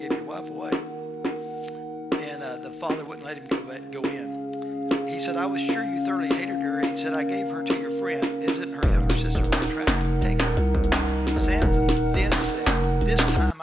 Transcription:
Already playing: D#4 A#4 F#5
0.10 snare
0.72 snare
1.25 snare
2.12 snare
2.90 snare
3.24 C#4 G#4 F5
3.51 snare
4.04 snare
4.91 snare
5.69 snare
6.04 A#4
6.31 snare
6.83 snare
7.70 snare
8.22 snare
8.48 snare
8.83 D#1 D#4 A#4 F#5, kick, closed hi-hat
9.10 snare
9.17 closed hi-hat
9.35 kick
9.44 open hi-hat
9.52 snare, closed hi-hat
9.62 snare
9.70 closed hi-hat
9.87 F1, snare, closed hi-hat
9.97 open hi-hat
10.05 closed hi-hat
10.22 D#1, closed hi-hat
10.40 snare
10.57 C2, closed hi-hat
10.75 kick
10.84 open hi-hat
10.92 snare, closed hi-hat
11.09 closed hi-hat
11.19 open hi-hat
11.27 snare, closed hi-hat
11.36 kick
11.44 C#2, open hi-hat
11.62 D#1, kick, closed hi-hat
11.89 snare
11.97 closed hi-hat
12.14 kick
12.24 open hi-hat
12.32 snare, closed hi-hat
12.41 snare
12.49 closed hi-hat
12.66 F1, snare, closed hi-hat
12.76 open hi-hat
12.84 closed hi-hat
13.01 D#1, closed hi-hat
13.19 snare, closed hi-hat
13.28 snare
13.36 C2, closed hi-hat

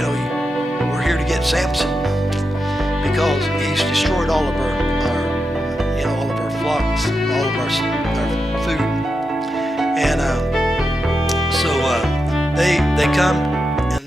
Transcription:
Already playing: B1 B2 D3 F#3 B3 D4 F#4 D5
0.06 D4
0.29 B3 D4 F#4 C#5
0.54 B3 D4 F#4 B4
0.79 B1 B3 D4 F#4 B4
1.04 B1 B3 D4 F#4 D5
1.29 B3 D4 F#4 A4 E5
1.53 B3 D4 F#4 D5 F#5
1.79 F#1 B3 D4 F#4 D5 A5
2.03 G1 G2 G3 B3 D4 G4 B4 D5
2.29 B3 D4 G4 D5
2.54 B3 D4 G4 D5
2.78 G1 B3 D4 G4 D5
3.03 G1 B3 D4 F#4 G4 E5
3.28 B3 D4 G4 D5
3.43 E4
3.53 B3 D4 G4 E5
3.78 B3 D4 G4 D5
4.03 E1 D3 E3 B3 E4 G4 D5
4.29 B3 D4 E4 G4 D5
4.54 B3 E4 G4 D5
4.79 E1 B3 E4 G4 D5
5.04 E1 B3 E4 G4 B4
5.29 B3 E4 G4 D5
5.54 B3 E4 G4 D5
5.78 G1 B3 E4 G4 D5
6.03 A1 A2 C#3 E3 A3 C#4 E4 A4 E5
6.29 C#4 E4 A4 C#5
6.53 C#4 E4 A4 E5
6.79 A1 C#4 E4 A4 E5
7.03 A1 C#4 E4 F#4 A4 E5
7.29 C#4 E4 A4 E5
7.43 G4
7.53 C#4 E4 A4 G5
7.78 C#4 E4 A4 E5
7.92 D4
8.03 A1 A2 C#4 E4 A4 G5
8.29 C#4 E4 A4 B4
8.53 C#4 E4 A4 C#5
8.78 A1 C#4 E4 A4 E5
9.03 C#4 E4 A4 F#5
9.28 C#4 E4 A4 E5
9.53 C#4 E4 A4 E5
9.77 C#4 E4 A4 F#5
10.02 E1 E3 B3 E4 G4 E5
10.27 B3 E4 G4 D5
10.52 B3 E4 G4 A4 E5
10.77 E1 B3 E4 G4 B4
11.02 E1 B3 E4 G4 A4
11.28 B3 E4 G4 E5
11.53 B3 E4 G4 C#5
11.78 B3 E4 G4 E5
12.02 D2 D3 A3 D4 E4 F#4 D5
12.27 A3 D4 F#4 D5
12.52 A3 D4 F#4 D5
12.78 D2 A3 D4 F#4 D5
13.02 D2 A3 D4 F#4 C#5
13.27 A3 D4 F#4 B4
13.52 A3 D4 F#4 A4
13.77 B1 B2 B3 D4 F#4 C#5

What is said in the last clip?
know, we're here to get Samson because he's destroyed all of our, our you know, all of our flocks, all of our, our food. And uh, so uh, they, they come and